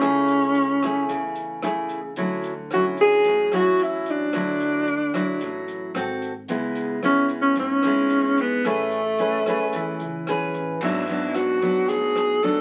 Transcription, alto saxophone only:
0.00 1.37 C#4 medium
2.74 2.85 F#4 medium
3.01 3.56 G#4 loud
3.55 3.84 F#4 medium
3.83 4.12 E4 medium
4.10 5.70 D4 medium
7.05 7.29 C#4 medium
7.42 7.57 C#4 loud
7.59 8.42 C#4 loud
8.41 8.68 B3 medium
8.67 10.28 A3 medium
10.84 11.36 E4 medium
11.35 11.90 F#4 medium
11.89 12.45 G#4 loud
12.43 12.60 A4 loud

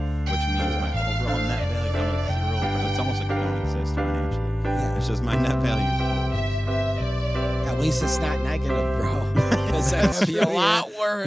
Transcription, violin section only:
0.27 0.90 G5 medium
0.94 1.25 F5 medium
1.27 1.58 F5 medium
1.61 2.28 D5 medium
2.28 3.63 G5 medium
5.66 6.29 G5 medium
6.33 6.64 E5 medium
6.66 6.98 E5 medium
7.00 7.68 D5 medium
7.67 8.98 C5 medium

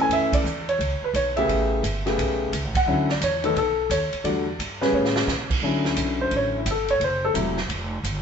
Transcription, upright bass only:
0.09 0.43 F#2 medium
0.44 0.78 E2 medium
0.79 1.00 C#2 medium
1.01 muted upright bass stroke soft
1.14 1.47 B1 medium
1.48 1.82 A1 medium
1.83 2.17 G1 medium
2.18 2.51 B1 medium
2.52 2.64 C#2 medium
2.64 2.75 A1 medium
2.76 2.86 G1 medium
2.86 3.20 D2 medium
3.21 3.55 E2 medium
3.56 3.89 B1 medium
3.90 4.11 D#2 medium
4.13 muted upright bass stroke soft
4.24 4.58 E2 medium
4.59 4.92 G2 medium
4.92 5.27 A2 medium
5.27 5.61 B2 medium
5.62 5.96 D2 medium
5.96 6.30 B1 medium
6.31 6.65 A1 medium
6.66 6.99 G1 medium
7.00 7.34 F#1 medium
7.34 7.68 E1 medium
7.69 8.03 F1 medium
8.03 8.21 G1 medium

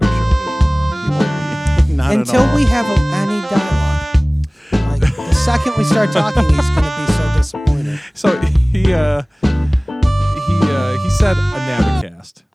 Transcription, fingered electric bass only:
0.02 0.29 A1 medium
0.61 0.88 D2 medium
1.07 1.62 D3 medium
1.65 1.78 D2 medium
1.79 2.06 D2 medium
2.38 2.65 A1 medium
2.97 3.23 D3 medium
3.71 3.98 D2 medium
4.01 muted fingered electric bass stroke soft
4.15 4.41 D2 medium
4.73 5.00 A1 medium
5.32 5.59 D2 medium
5.77 6.32 D3 medium
6.35 6.48 D2 medium
6.49 6.76 D2 medium
7.08 7.35 A1 medium
7.67 7.94 D3 medium
8.43 8.54 D2 medium
8.55 8.70 B1 medium
8.72 8.84 A1 medium
8.85 9.12 G1 medium
9.44 9.71 D2 medium
10.03 10.30 G1 medium
10.48 11.03 G2 medium
11.08 11.19 G1 medium
11.20 11.47 G1 medium
11.80 12.01 D2 medium

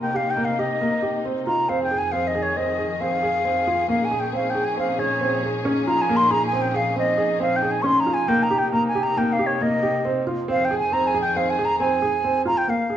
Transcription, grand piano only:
0.00 0.10 A#3 medium
0.14 0.32 G4 medium
0.37 0.54 A#3 medium
0.59 0.76 G4 medium
0.81 0.98 A#3 medium
1.02 1.20 G4 medium
1.25 1.42 C4 medium
1.47 1.64 F4 medium
1.69 1.86 C4 medium
1.91 2.08 G#4 medium
2.13 2.30 C4 medium
2.35 2.52 G#4 medium
2.57 2.74 C4 medium
2.79 2.96 G#4 medium
3.00 3.18 C4 medium
3.23 3.40 G#4 medium
3.45 3.62 C4 medium
3.67 3.84 F4 medium
3.89 4.06 A#3 medium
4.11 4.28 G#4 medium
4.33 4.50 C4 medium
4.55 4.72 G#4 medium
4.78 4.94 C4 medium
4.99 5.16 G#4 medium
5.21 5.38 C4 medium
5.43 5.60 G#4 medium
5.65 5.82 C#4 medium
5.87 6.04 F4 medium
6.09 6.26 A#3 medium
6.31 6.48 G#4 medium
6.53 6.70 C4 medium
6.74 6.91 G#4 medium
6.96 7.13 C4 medium
7.18 7.35 G#4 medium
7.40 7.57 C4 medium
7.62 7.80 G#4 medium
7.84 8.01 C#4 medium
8.06 8.24 F4 medium
8.28 8.45 A#3 medium
8.51 8.68 G4 medium
8.72 8.90 A#3 medium
8.95 9.12 G4 medium
9.17 9.34 A#3 medium
9.39 9.56 G4 medium
9.61 9.78 A#3 medium
9.83 10.00 G4 medium
10.05 10.22 C4 medium
10.27 10.44 F4 medium
10.48 10.65 C4 medium
10.71 10.88 G#4 medium
10.92 11.09 C4 medium
11.14 11.32 G#4 medium
11.36 11.53 C4 medium
11.59 11.76 G#4 medium
11.80 11.97 C4 medium
12.02 12.19 G#4 medium
12.24 12.41 C4 medium
12.45 12.63 F4 medium
12.68 12.85 A#3 medium
12.90 12.96 G#4 medium

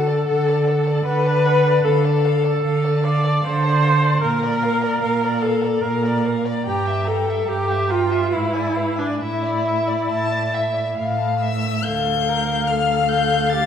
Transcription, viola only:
0.00 1.05 A4 medium
1.06 1.86 B4 loud
1.85 3.05 A4 medium
3.04 3.45 D5 medium
3.44 4.22 C5 loud
4.22 5.43 A#4 medium
5.42 5.83 A4 medium
5.81 6.24 A#4 medium
6.65 7.08 G4 medium
7.07 7.50 A4 medium
7.48 7.92 G4 medium
7.90 8.34 F4 medium
8.33 9.00 E4 medium
8.98 9.22 D4 medium
9.21 11.42 E4 medium
11.87 12.30 A4 medium
12.29 12.72 A#4 medium
12.70 13.54 A4 medium
13.53 13.66 G4 medium

